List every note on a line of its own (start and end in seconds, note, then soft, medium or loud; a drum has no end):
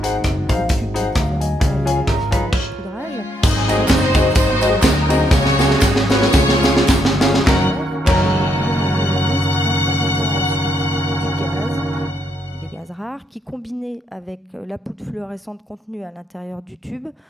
0.00 0.17 G#1 medium
0.00 0.46 G#2 medium
0.00 2.50 G#3 medium
0.00 1.60 C4 medium
0.00 1.58 D#4 medium
0.00 0.15 D#4 medium
0.00 1.60 F#4 medium
0.00 0.15 G#4 medium
0.00 0.15 C5 medium
0.00 0.15 F#5 medium
0.00 closed hi-hat medium
0.24 0.46 F#1 medium
0.24 kick medium
0.24 cross-stick medium
0.24 closed hi-hat medium
0.49 0.70 A#1 medium
0.49 0.60 D#4 medium
0.49 0.61 G#4 medium
0.49 0.61 C5 medium
0.49 0.61 F5 medium
0.49 kick medium
0.49 closed hi-hat medium
0.69 1.09 G#1 loud
0.69 kick loud
0.69 closed hi-hat medium
0.94 1.06 D#4 medium
0.94 1.06 G#4 medium
0.94 1.06 C5 medium
0.94 1.07 F#5 medium
0.94 closed hi-hat medium
1.15 1.54 D2 medium
1.15 1.40 F5 medium
1.15 1.40 A#5 medium
1.15 kick medium
1.15 cross-stick loud
1.15 closed hi-hat medium
1.40 1.84 D#5 medium
1.40 1.84 G#5 medium
1.40 closed hi-hat medium
1.60 2.00 C#2 medium
1.60 2.28 C#3 medium
1.60 2.52 C#4 medium
1.60 2.52 F4 medium
1.60 2.52 G#4 medium
1.60 kick loud
1.60 closed hi-hat medium
1.85 1.97 F4 medium
1.85 1.97 G#4 medium
1.85 1.98 C#5 medium
1.85 1.98 G#5 medium
1.85 closed hi-hat medium
2.07 2.46 G#1 medium
2.07 2.32 C#4 medium
2.07 2.32 A#4 medium
2.07 kick medium
2.07 cross-stick loud
2.07 closed hi-hat medium
2.21 cross-stick soft
2.31 2.52 D#4 medium
2.31 2.43 F4 medium
2.31 2.43 G#4 medium
2.31 2.52 B4 medium
2.31 2.43 C#5 medium
2.31 2.43 A#5 medium
2.31 kick medium
2.31 closed hi-hat medium
2.53 3.21 F4 medium
2.53 3.20 C#5 medium
2.53 kick loud
2.53 crash medium
2.98 3.41 G#3 soft
2.98 3.41 C#4 soft
2.98 3.40 F4 medium
3.43 3.82 G#1 loud
3.43 4.11 G#2 medium
3.43 6.31 F#3 medium
3.43 5.29 C4 medium
3.43 4.31 C4 medium
3.43 5.29 D#4 medium
3.43 3.89 D#4 medium
3.43 3.89 G#4 medium
3.43 7.43 G#4 medium
3.43 kick loud
3.43 crash loud
3.43 tambourine medium
3.68 3.80 C4 medium
3.68 3.80 D#4 medium
3.68 3.80 F#4 medium
3.68 3.80 G#4 medium
3.68 3.80 D#5 medium
3.68 ride medium
3.68 tambourine medium
3.88 4.29 F#1 loud
3.88 4.35 D#4 medium
3.88 4.35 F#4 medium
3.88 4.34 C5 loud
3.88 kick medium
3.88 snare loud
3.88 clap loud
3.88 ride medium
3.88 tambourine loud
4.03 snare soft
4.14 4.26 C4 medium
4.14 4.26 D#4 medium
4.14 4.26 F#4 medium
4.14 4.26 G#4 medium
4.14 4.26 D#5 medium
4.14 kick loud
4.14 ride medium
4.14 tambourine medium
4.35 4.76 G#1 loud
4.35 4.82 D#4 medium
4.35 4.82 F#4 medium
4.35 4.79 C5 loud
4.35 kick loud
4.35 ride medium
4.35 tambourine medium
4.61 4.73 C4 medium
4.61 4.73 D#4 medium
4.61 4.73 F#4 medium
4.61 4.73 G#4 medium
4.61 4.74 D#5 medium
4.61 ride medium
4.61 tambourine medium
4.82 5.24 D2 medium
4.82 5.28 D#4 medium
4.82 5.28 F#4 medium
4.82 5.31 A#4 loud
4.82 kick loud
4.82 snare loud
4.82 clap medium
4.82 ride medium
4.82 tambourine loud
5.09 5.21 C4 medium
5.09 5.21 D#4 medium
5.09 5.21 F#4 medium
5.09 5.21 G#4 medium
5.09 5.22 D#5 medium
5.09 ride medium
5.09 tambourine medium
5.30 5.74 C#2 loud
5.30 6.06 C#3 medium
5.30 7.46 G#3 medium
5.30 7.45 C#4 medium
5.30 6.30 F#4 medium
5.30 6.11 G#4 medium
5.30 5.81 C#5 loud
5.30 kick loud
5.30 snare medium
5.30 tambourine medium
5.46 snare medium
5.58 5.71 C#4 medium
5.58 5.71 F#4 medium
5.58 5.71 G#4 medium
5.58 snare medium
5.58 tambourine medium
5.71 snare medium
5.81 6.26 G#1 loud
5.81 kick medium
5.81 snare medium
5.81 clap loud
5.81 tambourine loud
5.96 snare medium
6.09 6.23 C#4 medium
6.09 7.18 F4 medium
6.09 6.23 F#4 medium
6.09 7.18 G#4 medium
6.09 6.23 B4 medium
6.09 7.18 C#5 loud
6.09 snare medium
6.09 tambourine medium
6.22 snare medium
6.33 6.81 C#2 loud
6.33 7.17 C#3 medium
6.33 7.46 F3 medium
6.33 kick loud
6.33 snare loud
6.33 tambourine medium
6.49 snare medium
6.63 6.77 C#4 medium
6.63 6.77 F4 medium
6.63 6.78 G#4 medium
6.63 snare medium
6.63 tambourine medium
6.77 snare loud
6.88 7.38 G1 medium
6.88 kick loud
6.88 snare loud
6.88 clap medium
6.88 tambourine loud
7.05 snare loud
7.20 7.35 C#4 medium
7.20 7.35 F4 medium
7.20 7.36 G#4 medium
7.20 snare loud
7.20 tambourine medium
7.34 snare medium
7.44 7.66 F#1 loud
7.44 7.66 F#2 medium
7.44 12.06 D#3 medium
7.44 7.64 F#3 loud
7.44 12.07 A#3 medium
7.44 7.65 C#4 medium
7.44 12.07 C#4 medium
7.44 7.66 D#4 medium
7.44 12.07 F#4 medium
7.44 7.66 F#5 medium
7.44 kick loud
7.44 snare medium
7.44 clap medium
7.49 7.67 A#4 loud
8.05 12.67 F#1 loud
8.05 12.67 F#2 medium
8.05 12.65 F#3 medium
8.05 12.66 C#4 medium
8.05 12.68 D#4 medium
8.05 12.69 A#4 loud
8.05 12.67 F#5 loud
8.05 kick loud
8.05 clap medium
8.05 crash medium